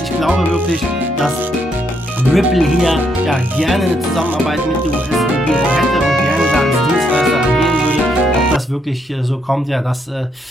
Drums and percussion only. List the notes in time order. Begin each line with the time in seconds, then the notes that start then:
0.11 high bongo, high conga, short guiro
0.28 high bongo, high conga, short guiro
0.46 high bongo, high conga, long guiro, claves
0.64 high conga
0.82 high bongo, low bongo, high conga, short guiro, claves
1.00 high bongo, high conga, short guiro
1.18 high bongo, high conga, long guiro
1.36 high bongo, high conga
1.53 high bongo, high conga, short guiro, claves
1.71 high bongo, short guiro
1.89 high bongo, high conga, long guiro
2.08 high conga, claves
2.25 high bongo, low bongo, high conga, short guiro
2.43 high bongo, high conga, short guiro
2.61 high bongo, high conga, long guiro, claves
2.79 high bongo, high conga
2.96 high bongo, high conga, short guiro
3.15 high bongo, high conga, short guiro
3.32 high bongo, high conga, long guiro, claves
3.50 high conga
3.68 high bongo, low bongo, high conga, short guiro, claves
3.86 high bongo, high conga, short guiro
4.04 high bongo, high conga, long guiro
4.22 high bongo, high conga
4.39 high bongo, high conga, short guiro, claves
4.57 high bongo, short guiro
4.75 high bongo, high conga, long guiro
4.93 high bongo, high conga, claves
5.11 low bongo, high conga, short guiro
5.29 low bongo, high conga, short guiro
5.47 high bongo, high conga, long guiro, claves
5.65 high conga
5.83 high bongo, high conga, short guiro
6.01 high conga, short guiro
6.19 high bongo, high conga, low conga, long guiro, claves
6.37 high conga, low conga
6.54 high bongo, low bongo, high conga, short guiro, claves
6.73 high conga, short guiro
6.89 high bongo, high conga, long guiro
7.09 high bongo, high conga
7.26 high bongo, high conga, short guiro, claves
7.44 high bongo, high conga, short guiro
7.62 high bongo, high conga, long guiro
7.80 high bongo, high conga, claves
7.98 high bongo, low bongo, high conga, short guiro
8.16 high conga, short guiro
8.33 high bongo, long guiro, claves
8.52 high conga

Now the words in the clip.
Ich glaube wirklich, dass Ripple hier ja gerne eine Zusammenarbeit mit der US-Regierung hätte und gerne da als Dienstleister agieren würde. Ob das wirklich äh, so kommt, ja, das äh,